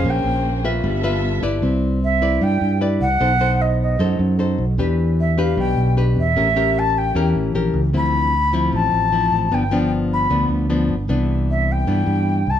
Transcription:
0.00 0.61 C#4 medium
0.00 0.61 G#4 medium
0.00 0.61 C5 medium
0.00 0.12 F5 medium
0.04 0.23 A#1 loud
0.04 0.83 A#3 medium
0.04 0.82 A#3 medium
0.04 0.83 C#4 medium
0.04 0.83 G#4 medium
0.04 0.82 C5 medium
0.10 0.67 G5 medium
0.24 0.79 A#1 medium
0.64 1.00 F4 medium
0.64 1.00 B4 medium
0.64 1.01 E5 medium
0.83 1.39 G1 loud
0.83 1.61 G3 medium
0.83 1.61 B3 medium
0.83 1.61 F4 medium
0.83 1.61 A4 medium
0.83 1.62 E5 medium
1.03 1.40 F4 medium
1.03 1.40 B4 medium
1.03 1.40 E5 medium
1.42 1.61 G1 medium
1.42 1.99 E4 medium
1.42 1.99 B4 medium
1.42 1.99 D5 medium
1.62 2.37 C2 medium
1.62 2.40 C4 soft
2.04 2.45 E5 medium
2.22 2.78 E4 medium
2.22 2.78 B4 medium
2.22 2.78 D5 medium
2.41 2.59 G2 medium
2.41 3.18 G3 medium
2.41 2.82 G5 medium
2.61 2.98 G2 medium
2.81 3.07 E4 medium
2.81 3.08 B4 medium
2.81 3.08 D5 medium
3.00 3.19 C2 medium
3.00 3.63 F#5 loud
3.20 3.95 B1 medium
3.20 3.97 B3 medium
3.20 3.32 D#4 soft
3.20 3.32 A4 soft
3.20 3.32 C5 medium
3.40 3.96 D#4 medium
3.40 3.96 A4 medium
3.40 3.96 C5 medium
3.62 3.80 D#5 medium
3.82 4.17 D#5 medium
3.99 4.17 F#2 medium
3.99 4.76 F#3 medium
3.99 4.35 D#4 medium
3.99 4.36 A4 medium
3.99 4.36 C5 medium
4.19 4.56 F#2 medium
4.39 4.64 D#4 soft
4.39 4.64 A4 medium
4.39 4.64 C5 medium
4.58 4.77 B1 medium
4.78 5.53 E2 medium
4.78 5.55 E3 medium
4.78 5.34 D4 medium
4.78 5.35 G4 medium
4.78 5.35 B4 medium
5.20 5.42 E5 medium
5.38 5.93 D4 medium
5.38 5.94 G4 medium
5.38 5.94 B4 medium
5.38 5.58 F5 medium
5.57 5.75 B1 medium
5.57 6.34 B2 medium
5.57 5.95 G5 medium
5.77 6.13 B1 medium
5.97 6.23 D4 medium
5.97 6.23 G4 medium
5.97 6.23 B4 medium
6.16 6.35 E2 medium
6.16 6.80 E5 medium
6.36 7.11 A1 medium
6.36 7.13 A3 medium
6.36 6.48 C#4 soft
6.36 6.48 G4 medium
6.36 6.48 A#4 medium
6.56 7.12 C#4 medium
6.56 7.12 G4 medium
6.56 7.12 A#4 medium
6.79 7.00 A5 loud
6.98 7.36 G5 medium
7.14 7.33 E2 medium
7.14 7.92 E3 medium
7.14 7.51 C#4 medium
7.14 7.52 G4 medium
7.14 7.52 A#4 medium
7.35 7.52 A1 medium
7.54 7.72 A#1 medium
7.54 7.80 C#4 medium
7.54 7.80 G4 medium
7.54 7.80 A#4 medium
7.74 7.91 C#2 medium
7.93 8.68 D2 medium
7.93 8.70 D3 medium
7.93 8.33 F3 soft
7.93 8.33 C4 medium
7.93 8.33 E4 medium
7.93 8.77 B5 loud
8.53 9.09 F3 medium
8.53 9.09 C4 medium
8.53 9.09 E4 medium
8.73 8.91 A1 medium
8.73 9.49 A2 medium
8.73 9.56 A5 medium
8.92 9.29 A1 medium
9.12 9.50 F3 medium
9.12 9.50 C4 soft
9.12 9.50 E4 medium
9.32 9.50 A1 medium
9.51 10.26 G1 medium
9.51 10.28 G2 medium
9.51 9.63 F3 medium
9.51 9.63 B3 medium
9.51 9.63 D4 medium
9.51 9.92 G5 medium
9.71 10.27 F3 medium
9.71 10.27 B3 medium
9.71 10.27 D4 medium
10.13 10.48 B5 medium
10.30 10.48 D2 medium
10.30 11.07 D3 medium
10.30 10.66 F3 soft
10.30 10.66 B3 medium
10.30 10.66 D4 medium
10.49 10.86 D2 medium
10.70 10.95 F3 medium
10.70 10.95 B3 medium
10.70 10.95 D4 medium
10.89 11.07 G1 medium
11.08 11.83 C2 medium
11.08 11.85 C3 medium
11.08 11.84 E3 medium
11.08 11.84 B3 medium
11.08 11.85 D4 medium
11.51 11.73 E5 medium
11.72 12.52 G5 medium
11.87 12.05 G2 medium
11.87 12.60 G2 medium
11.87 12.40 E3 medium
11.87 12.40 B3 medium
11.87 12.40 D4 medium
12.06 12.43 G2 medium
12.47 12.60 C2 medium
12.47 12.60 A5 loud

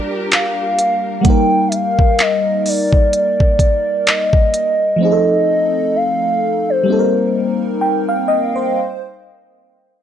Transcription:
0.00 1.19 G3 medium
0.00 1.21 G3 medium
0.00 1.20 A#3 medium
0.00 1.21 D4 medium
0.00 1.22 D4 medium
0.00 1.22 F4 medium
0.00 1.23 G4 medium
0.00 1.22 A#4 medium
0.00 1.27 A#4 medium
0.00 0.13 D5 loud
0.32 1.22 F5 loud
0.32 clap loud
0.32 closed hi-hat medium
0.79 closed hi-hat medium
1.21 4.94 G3 medium
1.21 4.95 A#3 medium
1.21 1.30 F#5 medium
1.21 closed hi-hat medium
1.25 4.97 D#4 medium
1.25 1.70 G5 loud
1.25 kick loud
1.30 4.98 A#4 medium
1.68 1.76 E5 medium
1.68 closed hi-hat medium
1.75 2.23 F5 loud
1.99 kick loud
2.19 2.70 D#5 loud
2.19 clap loud
2.19 closed hi-hat medium
2.66 3.14 D5 medium
2.66 open hi-hat medium
2.93 kick loud
3.13 4.10 D5 loud
3.13 closed hi-hat medium
3.40 kick medium
3.59 kick medium
3.59 closed hi-hat medium
4.07 5.01 D#5 loud
4.07 clap loud
4.07 closed hi-hat medium
4.33 kick loud
4.54 closed hi-hat medium
4.96 6.82 F3 medium
4.96 6.83 A3 medium
5.01 6.84 C4 medium
5.01 6.85 D#4 medium
5.01 5.98 D#5 loud
5.05 5.10 G#4 medium
5.12 6.90 A4 medium
5.96 6.71 F5 loud
6.70 7.62 C5 medium
6.84 8.69 G3 medium
6.84 8.70 A#3 medium
6.88 8.72 C4 medium
6.88 8.73 D#4 medium
6.92 6.97 A4 medium
6.99 8.77 A#4 medium
7.81 8.07 G5 medium
8.09 8.27 F5 medium
8.28 8.54 D#5 medium
8.56 9.00 C5 medium

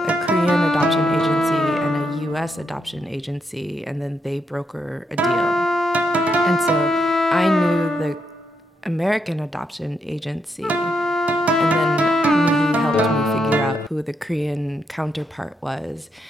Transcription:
0.00 0.24 F4 medium
0.09 0.34 F4 medium
0.28 0.44 E4 medium
0.28 0.82 E4 medium
0.47 0.84 D4 medium
0.47 2.91 D4 medium
0.80 2.96 E3 soft
0.80 3.09 E4 medium
0.80 1.57 E4 medium
1.19 2.62 A#3 soft
1.57 1.75 D#4 medium
1.75 2.26 D4 medium
5.18 5.35 E4 medium
5.22 6.15 F4 medium
5.35 5.94 F4 medium
5.95 6.20 F4 medium
6.14 6.32 E4 medium
6.14 6.40 E4 medium
6.27 8.17 A4 soft
6.34 6.74 F4 medium
6.34 6.71 F4 medium
6.68 8.94 E4 medium
6.68 7.44 E4 medium
7.44 7.62 D#4 medium
7.62 8.14 D4 medium
10.63 10.71 A4 medium
10.70 11.28 F4 medium
10.70 11.47 F4 medium
11.28 11.53 F4 medium
11.47 11.77 E4 medium
11.47 11.74 E4 medium
11.71 12.04 F4 medium
11.71 11.97 F4 medium
11.98 13.58 E4 medium
11.98 12.25 E4 medium
12.24 12.48 D4 medium
12.24 12.47 D4 medium
12.47 13.87 D4 medium
12.47 12.72 D4 medium
12.73 13.01 A#3 medium
12.73 13.05 A#3 medium
12.93 13.87 A2 soft
12.99 13.87 A3 medium
12.99 13.71 A3 medium
13.52 13.87 F4 medium

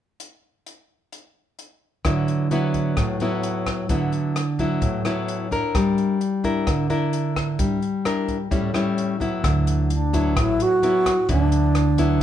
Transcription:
0.20 closed hi-hat soft
0.66 closed hi-hat soft
1.12 closed hi-hat soft
1.59 closed hi-hat soft
2.05 2.95 D3 medium
2.05 2.47 F#3 soft
2.05 2.48 B3 soft
2.05 2.48 E4 soft
2.05 kick medium
2.05 cross-stick medium
2.05 closed hi-hat soft
2.28 closed hi-hat soft
2.51 3.17 F#3 soft
2.51 3.17 B3 medium
2.51 3.17 E4 medium
2.51 closed hi-hat soft
2.74 kick soft
2.74 closed hi-hat soft
2.97 3.88 A2 medium
2.97 kick medium
2.97 cross-stick medium
2.97 closed hi-hat soft
3.20 3.87 F#3 medium
3.20 3.87 B3 medium
3.20 3.87 E4 medium
3.20 closed hi-hat soft
3.43 closed hi-hat soft
3.66 kick soft
3.66 cross-stick medium
3.66 closed hi-hat soft
3.89 4.80 D3 medium
3.89 4.36 F#3 soft
3.89 4.36 B3 soft
3.89 4.36 E4 soft
3.89 kick medium
3.89 closed hi-hat soft
4.12 closed hi-hat soft
4.36 cross-stick soft
4.36 closed hi-hat soft
4.59 5.02 F#3 medium
4.59 5.02 B3 medium
4.59 5.02 E4 medium
4.59 kick soft
4.59 closed hi-hat soft
4.82 5.72 A2 medium
4.82 kick soft
4.82 closed hi-hat soft
5.05 5.48 F#3 medium
5.05 5.48 B3 medium
5.05 5.48 E4 medium
5.05 cross-stick soft
5.05 closed hi-hat soft
5.28 closed hi-hat soft
5.51 6.17 D4 medium
5.51 6.17 E4 medium
5.51 6.18 A#4 medium
5.51 kick soft
5.51 closed hi-hat soft
5.75 6.65 G3 medium
5.75 kick medium
5.75 cross-stick medium
5.75 closed hi-hat soft
5.98 closed hi-hat soft
6.21 closed hi-hat soft
6.44 6.87 D4 medium
6.44 6.87 E4 medium
6.44 6.87 A#4 medium
6.44 kick soft
6.44 closed hi-hat soft
6.67 7.57 D3 medium
6.67 kick medium
6.67 cross-stick medium
6.67 closed hi-hat soft
6.90 7.79 D4 medium
6.90 7.79 E4 medium
6.90 7.79 A#4 medium
6.90 closed hi-hat soft
7.13 closed hi-hat soft
7.36 kick soft
7.36 cross-stick medium
7.36 closed hi-hat soft
7.59 8.49 G3 medium
7.59 kick medium
7.59 closed hi-hat soft
7.82 closed hi-hat soft
8.05 8.37 D4 medium
8.05 8.37 E4 medium
8.05 8.37 A#4 medium
8.05 cross-stick soft
8.05 closed hi-hat soft
8.28 kick soft
8.28 closed hi-hat soft
8.51 9.42 A2 medium
8.51 8.71 G3 soft
8.51 8.71 C#4 soft
8.51 8.71 E4 medium
8.51 kick medium
8.51 closed hi-hat soft
8.74 9.17 G3 medium
8.74 9.17 C#4 medium
8.74 9.18 E4 medium
8.74 cross-stick soft
8.74 closed hi-hat soft
8.98 closed hi-hat soft
9.20 9.88 F#3 medium
9.20 9.89 B3 medium
9.20 9.89 E4 medium
9.20 kick soft
9.20 closed hi-hat soft
9.43 10.37 D2 medium
9.43 10.34 D3 soft
9.43 kick medium
9.43 cross-stick medium
9.43 closed hi-hat medium
9.67 closed hi-hat soft
9.90 10.35 D4 medium
9.90 closed hi-hat soft
10.13 10.79 F#3 medium
10.13 10.79 B3 medium
10.13 10.80 E4 medium
10.13 kick soft
10.13 closed hi-hat soft
10.36 10.58 A1 medium
10.36 11.26 A2 soft
10.36 10.64 E4 medium
10.36 kick medium
10.36 cross-stick medium
10.36 closed hi-hat medium
10.60 11.30 F#4 medium
10.60 closed hi-hat soft
10.83 11.13 F#3 soft
10.83 11.13 B3 medium
10.83 11.13 E4 medium
10.83 closed hi-hat soft
11.06 kick soft
11.06 cross-stick medium
11.06 closed hi-hat soft
11.29 12.21 D2 medium
11.29 12.19 D3 medium
11.29 11.75 F#3 soft
11.29 11.75 B3 soft
11.29 12.23 D4 medium
11.29 11.75 E4 soft
11.29 kick medium
11.29 closed hi-hat medium
11.52 closed hi-hat soft
11.75 cross-stick soft
11.75 closed hi-hat soft
11.98 12.23 F#3 soft
11.98 12.23 B3 medium
11.98 12.23 E4 medium
11.98 kick soft
11.98 closed hi-hat soft

